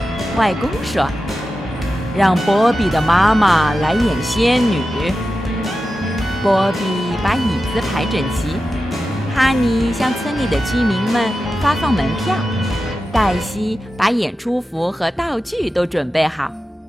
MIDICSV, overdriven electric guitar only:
0, 0, Header, 1, 2, 480
1, 0, Start_track
1, 0, Tempo, 544465
1, 1605, Time_signature, 4, 2, 24, 8
1, 12550, End_track
2, 0, Start_track
2, 0, Title_t, "Overdriven electric guitar"
2, 0, Program_c, 0, 29
2, 0, Note_on_c, 0, 40, 78
2, 0, Note_on_c, 0, 47, 82
2, 142, Note_off_c, 0, 40, 0
2, 143, Note_off_c, 0, 47, 0
2, 155, Note_on_c, 0, 40, 69
2, 162, Note_on_c, 0, 49, 83
2, 444, Note_off_c, 0, 40, 0
2, 447, Note_off_c, 0, 49, 0
2, 479, Note_on_c, 0, 40, 65
2, 489, Note_on_c, 0, 49, 76
2, 620, Note_off_c, 0, 40, 0
2, 627, Note_off_c, 0, 49, 0
2, 630, Note_on_c, 0, 40, 76
2, 631, Note_on_c, 0, 50, 97
2, 922, Note_off_c, 0, 40, 0
2, 922, Note_off_c, 0, 50, 0
2, 946, Note_on_c, 0, 40, 72
2, 950, Note_on_c, 0, 50, 72
2, 1100, Note_off_c, 0, 40, 0
2, 1102, Note_off_c, 0, 50, 0
2, 1111, Note_on_c, 0, 40, 67
2, 1119, Note_on_c, 0, 50, 84
2, 1403, Note_off_c, 0, 40, 0
2, 1407, Note_off_c, 0, 50, 0
2, 1429, Note_on_c, 0, 40, 67
2, 1434, Note_on_c, 0, 50, 78
2, 1583, Note_off_c, 0, 40, 0
2, 1585, Note_off_c, 0, 50, 0
2, 1594, Note_on_c, 0, 40, 79
2, 1602, Note_on_c, 0, 47, 88
2, 1886, Note_off_c, 0, 40, 0
2, 1890, Note_off_c, 0, 47, 0
2, 1900, Note_on_c, 0, 40, 78
2, 1909, Note_on_c, 0, 47, 70
2, 2059, Note_off_c, 0, 40, 0
2, 2064, Note_off_c, 0, 47, 0
2, 2071, Note_on_c, 0, 40, 74
2, 2075, Note_on_c, 0, 49, 85
2, 2365, Note_off_c, 0, 40, 0
2, 2367, Note_off_c, 0, 49, 0
2, 2390, Note_on_c, 0, 40, 69
2, 2393, Note_on_c, 0, 49, 76
2, 2545, Note_off_c, 0, 40, 0
2, 2546, Note_off_c, 0, 49, 0
2, 2562, Note_on_c, 0, 40, 70
2, 2569, Note_on_c, 0, 50, 96
2, 2851, Note_off_c, 0, 40, 0
2, 2854, Note_off_c, 0, 50, 0
2, 2883, Note_on_c, 0, 40, 68
2, 2888, Note_on_c, 0, 50, 80
2, 3027, Note_off_c, 0, 40, 0
2, 3032, Note_off_c, 0, 50, 0
2, 3037, Note_on_c, 0, 40, 78
2, 3042, Note_on_c, 0, 50, 74
2, 3329, Note_off_c, 0, 40, 0
2, 3332, Note_off_c, 0, 50, 0
2, 3357, Note_on_c, 0, 50, 78
2, 3362, Note_on_c, 0, 40, 70
2, 3509, Note_off_c, 0, 50, 0
2, 3512, Note_off_c, 0, 40, 0
2, 3522, Note_on_c, 0, 47, 77
2, 3524, Note_on_c, 0, 54, 85
2, 3812, Note_off_c, 0, 47, 0
2, 3813, Note_off_c, 0, 54, 0
2, 3841, Note_on_c, 0, 47, 73
2, 3841, Note_on_c, 0, 54, 83
2, 3992, Note_off_c, 0, 47, 0
2, 3992, Note_off_c, 0, 54, 0
2, 4015, Note_on_c, 0, 47, 79
2, 4022, Note_on_c, 0, 56, 83
2, 4299, Note_off_c, 0, 47, 0
2, 4303, Note_off_c, 0, 56, 0
2, 4335, Note_on_c, 0, 47, 78
2, 4340, Note_on_c, 0, 56, 77
2, 4480, Note_off_c, 0, 47, 0
2, 4482, Note_off_c, 0, 56, 0
2, 4501, Note_on_c, 0, 47, 81
2, 4503, Note_on_c, 0, 57, 82
2, 4783, Note_off_c, 0, 47, 0
2, 4784, Note_off_c, 0, 57, 0
2, 4815, Note_on_c, 0, 47, 71
2, 4820, Note_on_c, 0, 57, 89
2, 4960, Note_off_c, 0, 47, 0
2, 4962, Note_off_c, 0, 57, 0
2, 4984, Note_on_c, 0, 47, 76
2, 4990, Note_on_c, 0, 57, 75
2, 5264, Note_off_c, 0, 47, 0
2, 5267, Note_off_c, 0, 57, 0
2, 5306, Note_on_c, 0, 47, 67
2, 5310, Note_on_c, 0, 57, 73
2, 5446, Note_off_c, 0, 47, 0
2, 5448, Note_off_c, 0, 57, 0
2, 5466, Note_on_c, 0, 47, 86
2, 5469, Note_on_c, 0, 54, 93
2, 5746, Note_off_c, 0, 47, 0
2, 5747, Note_off_c, 0, 54, 0
2, 5785, Note_on_c, 0, 47, 66
2, 5789, Note_on_c, 0, 54, 81
2, 5925, Note_off_c, 0, 47, 0
2, 5927, Note_off_c, 0, 54, 0
2, 5947, Note_on_c, 0, 47, 82
2, 5957, Note_on_c, 0, 56, 88
2, 6226, Note_off_c, 0, 47, 0
2, 6231, Note_off_c, 0, 56, 0
2, 6268, Note_on_c, 0, 47, 68
2, 6274, Note_on_c, 0, 56, 78
2, 6407, Note_off_c, 0, 47, 0
2, 6410, Note_off_c, 0, 56, 0
2, 6417, Note_on_c, 0, 47, 84
2, 6426, Note_on_c, 0, 57, 80
2, 6701, Note_off_c, 0, 47, 0
2, 6706, Note_off_c, 0, 57, 0
2, 6741, Note_on_c, 0, 47, 72
2, 6752, Note_on_c, 0, 57, 78
2, 6883, Note_off_c, 0, 47, 0
2, 6889, Note_off_c, 0, 57, 0
2, 6900, Note_on_c, 0, 47, 81
2, 6905, Note_on_c, 0, 57, 83
2, 7183, Note_off_c, 0, 47, 0
2, 7185, Note_off_c, 0, 57, 0
2, 7216, Note_on_c, 0, 47, 74
2, 7222, Note_on_c, 0, 57, 86
2, 7361, Note_off_c, 0, 47, 0
2, 7364, Note_off_c, 0, 57, 0
2, 7379, Note_on_c, 0, 40, 82
2, 7385, Note_on_c, 0, 47, 86
2, 7662, Note_off_c, 0, 40, 0
2, 7665, Note_off_c, 0, 47, 0
2, 7692, Note_on_c, 0, 40, 82
2, 7703, Note_on_c, 0, 47, 77
2, 7838, Note_off_c, 0, 40, 0
2, 7844, Note_off_c, 0, 47, 0
2, 7855, Note_on_c, 0, 40, 80
2, 7857, Note_on_c, 0, 49, 86
2, 8139, Note_off_c, 0, 40, 0
2, 8140, Note_off_c, 0, 49, 0
2, 8173, Note_on_c, 0, 40, 67
2, 8179, Note_on_c, 0, 49, 75
2, 8319, Note_off_c, 0, 40, 0
2, 8321, Note_off_c, 0, 49, 0
2, 8327, Note_on_c, 0, 45, 78
2, 8329, Note_on_c, 0, 52, 91
2, 8615, Note_off_c, 0, 45, 0
2, 8616, Note_off_c, 0, 52, 0
2, 8636, Note_on_c, 0, 45, 73
2, 8643, Note_on_c, 0, 55, 75
2, 8789, Note_off_c, 0, 45, 0
2, 8793, Note_off_c, 0, 55, 0
2, 8803, Note_on_c, 0, 45, 84
2, 8804, Note_on_c, 0, 55, 88
2, 9092, Note_off_c, 0, 45, 0
2, 9092, Note_off_c, 0, 55, 0
2, 9124, Note_on_c, 0, 45, 69
2, 9129, Note_on_c, 0, 55, 79
2, 9273, Note_off_c, 0, 45, 0
2, 9275, Note_off_c, 0, 55, 0
2, 9283, Note_on_c, 0, 47, 80
2, 9291, Note_on_c, 0, 54, 97
2, 9571, Note_off_c, 0, 47, 0
2, 9575, Note_off_c, 0, 54, 0
2, 9596, Note_on_c, 0, 47, 66
2, 9597, Note_on_c, 0, 54, 76
2, 9740, Note_off_c, 0, 47, 0
2, 9749, Note_off_c, 0, 54, 0
2, 9750, Note_on_c, 0, 47, 82
2, 9754, Note_on_c, 0, 56, 87
2, 10044, Note_off_c, 0, 47, 0
2, 10046, Note_off_c, 0, 56, 0
2, 10062, Note_on_c, 0, 47, 62
2, 10068, Note_on_c, 0, 56, 69
2, 10220, Note_off_c, 0, 47, 0
2, 10223, Note_off_c, 0, 56, 0
2, 10231, Note_on_c, 0, 47, 81
2, 10231, Note_on_c, 0, 57, 87
2, 10523, Note_off_c, 0, 47, 0
2, 10523, Note_off_c, 0, 57, 0
2, 10546, Note_on_c, 0, 47, 75
2, 10548, Note_on_c, 0, 57, 81
2, 10698, Note_off_c, 0, 47, 0
2, 10702, Note_off_c, 0, 57, 0
2, 10709, Note_on_c, 0, 47, 70
2, 10718, Note_on_c, 0, 57, 87
2, 11001, Note_off_c, 0, 47, 0
2, 11005, Note_off_c, 0, 57, 0
2, 11019, Note_on_c, 0, 47, 72
2, 11025, Note_on_c, 0, 57, 74
2, 11172, Note_off_c, 0, 47, 0
2, 11176, Note_on_c, 0, 52, 83
2, 11179, Note_off_c, 0, 57, 0
2, 11185, Note_on_c, 0, 59, 87
2, 11189, Note_on_c, 0, 62, 90
2, 11192, Note_on_c, 0, 68, 107
2, 11198, Note_on_c, 0, 71, 102
2, 11379, Note_off_c, 0, 52, 0
2, 11383, Note_off_c, 0, 59, 0
2, 11385, Note_off_c, 0, 62, 0
2, 11387, Note_off_c, 0, 68, 0
2, 11390, Note_off_c, 0, 71, 0
2, 11592, Note_on_c, 0, 52, 87
2, 11592, Note_on_c, 0, 59, 94
2, 11596, Note_on_c, 0, 62, 93
2, 11600, Note_on_c, 0, 68, 108
2, 11604, Note_on_c, 0, 71, 100
2, 11772, Note_off_c, 0, 52, 0
2, 11772, Note_off_c, 0, 59, 0
2, 11774, Note_off_c, 0, 62, 0
2, 11776, Note_off_c, 0, 68, 0
2, 11778, Note_off_c, 0, 71, 0
2, 12550, End_track
0, 0, End_of_file